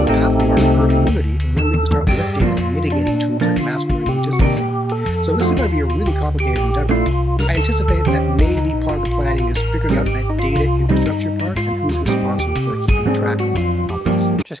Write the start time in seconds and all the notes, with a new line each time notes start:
0.07 A1 A3 C4 D#4 G4 A4, kick, ride
0.39 ride
0.57 C2, kick, snare, hi-hat pedal, ride
0.90 ride
1.07 D2, kick, ride
1.40 ride
1.56 D#2 A4, hi-hat pedal, high tom
1.74 high tom
1.91 floor tom
2.07 G2 G4, kick, snare, crash
2.40 F3 A#3 D4 F4, kick, ride
2.57 F2, kick, hi-hat pedal, ride
2.90 D4, ride
3.06 A#2, kick, ride
3.40 F3 A#3 D4, ride
3.56 D3 F4, kick, hi-hat pedal, ride
3.90 kick, ride
4.06 C3 G4, kick, ride
4.33 F#4
4.39 D#3 A#3 D4 G4, kick, ride
4.56 A#2, hi-hat pedal
4.89 A4, ride
5.06 F2, kick, ride
5.39 F3 A3 D#4 F4 F#4, ride
5.56 D#2 F4, kick, hi-hat pedal, ride
5.89 ride
6.06 D2 G4, kick, ride
6.38 G4, ride
6.56 A#1, kick, hi-hat pedal, ride
6.88 A3 D4 E4 F4, ride
7.06 C2, kick, ride
7.39 A#4, snare, ride
7.55 D2 A4, kick, hi-hat pedal, ride
7.88 kick, ride
8.05 D#2 D#3 C#4 G4 C5, kick, ride
8.39 D#4, kick, ride
8.55 C#2, hi-hat pedal
8.72 A#1
8.89 G1 F4, ride
9.05 A#1, kick, ride
9.38 ride
9.55 A1 A#4, kick, hi-hat pedal, ride
9.89 G3 C4 D#4, snare, ride
10.06 G#1 G4, kick, ride
10.30 D#4
10.38 F4, ride
10.55 C2, kick, hi-hat pedal, ride
10.89 G3 C4 D#4, ride
11.06 G2, kick, ride
11.39 D#4, ride
11.55 G#2 F4, kick, hi-hat pedal, ride
11.71 G2
11.88 D#2, snare, ride
12.05 A2 G3 C4 D#4 G4, kick, ride
12.22 G2
12.38 D#2 G4, ride
12.55 C3, kick, hi-hat pedal, ride
12.72 A2
12.88 G2 G#4, kick, ride
13.05 G#2 F#3 C4 D4
13.39 F#4, ride
13.55 F2 F4, kick, hi-hat pedal, ride
13.89 F2 G4, ride
14.05 G2 F3 A#3 D4, kick, ride
14.38 G2, snare, ride